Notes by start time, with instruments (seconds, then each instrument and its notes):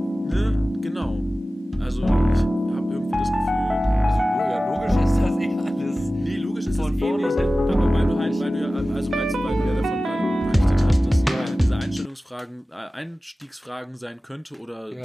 Already playing: tine electric piano F#3 G#3 B3 C#4 E4
0.31 upright bass G#1
1.02 upright bass F#1
1.73 upright bass D#1
2.02 tine electric piano F#3 A3
2.07 upright bass E1, tine electric piano B3 D4
2.12 tine electric piano E4
3.13 upright bass F#1, tine electric piano G#5
3.33 tine electric piano A5
3.48 tine electric piano F#5
3.70 tine electric piano E5
3.84 upright bass G#1
4.04 tine electric piano G#5
4.20 tine electric piano F#5
4.39 tine electric piano E5
4.56 tine electric piano D5
4.76 upright bass F1
4.87 upright bass F#1, tine electric piano F#3 G#3
4.92 tine electric piano B3 C#4
4.96 tine electric piano E4
5.96 upright bass G#1
6.67 upright bass F#1
7.02 tine electric piano C#4 G#4
7.24 tine electric piano F#4 B4
7.37 upright bass D#1, tine electric piano G#4 C#5
7.58 tine electric piano C#4 G#4
7.69 upright bass E1, tine electric piano F#3 G#3
7.73 tine electric piano B3 D4
7.77 tine electric piano A3 E4
8.78 upright bass F#1
9.13 clean electric guitar D5
9.34 clean electric guitar B4
9.48 upright bass G#1, clean electric guitar A4
9.84 clean electric guitar F#4
10.05 clean electric guitar E4
10.19 tine electric piano F#3 A3 B3 D4
10.23 tine electric piano F#4
10.41 upright bass F1
10.54 upright bass F#1, tine electric piano F#3 G#3, kick, closed hi-hat
10.58 tine electric piano B3 C#4
10.62 tine electric piano E4
10.78 closed hi-hat
10.90 kick, closed hi-hat
11.12 kick, closed hi-hat
11.27 finger snap, snare, closed hi-hat
11.47 closed hi-hat
11.60 upright bass G#1, kick, closed hi-hat
11.81 closed hi-hat
11.97 closed hi-hat